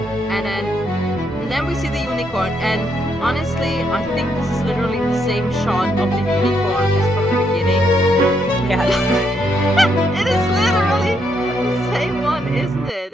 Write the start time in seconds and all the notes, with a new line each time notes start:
Already playing: A1 A3 A4 C#5
0.00 A2
0.56 G#1 G#2 G#3 G#4 B4
0.87 F#1 F#2 F#3 F#4
1.16 E1 E2 E3 E4
1.30 D2 D3 D4
1.45 C#2 C#3 C#4 E5
2.03 E1 E2 E3 E4
2.33 E1 E2 E3 G#3 B3
2.63 E3 G#3
2.77 D4
2.92 E3 G#3 C#4
3.07 E4
3.20 E1 E2 E3 G#3 D4 C#5
3.48 E3 G#3 E4
3.77 E3 G#3
4.06 F#1 F#2 A3 B3 D#4 B4
4.37 A3 B3 C#4
4.66 A3 B3
4.82 A3
4.94 E1 E2 G#3 B3
5.25 G#3 B3
5.53 G#3 B3 D4
5.69 F#4
5.82 G1 G2 E4 B4
5.97 F#4
6.11 G4
6.26 E4
6.40 B3 F#4
6.70 G1 G2 G4
7.01 A4
7.30 B3
7.59 F#1 F#2 A#4 C#5
8.19 F#3 C#4 B4
8.49 B1 B2 A4 C#5
8.78 D5
9.09 F#3 B3
9.37 G1 G2 G3 B3 D4 B4
9.82 F#3
9.96 E4
10.27 F#1 F#2 E3 A#3 F#4 C#5
10.89 C#4
11.19 B1 B2 F#3 B3 D5
12.12 B2
12.43 C#3
12.74 D3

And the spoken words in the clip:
and then and then we see the unicorn. And honestly, I think this is literally the same shot of the unicorn as from the beginning. Yes. it is literally the same one, isn't it?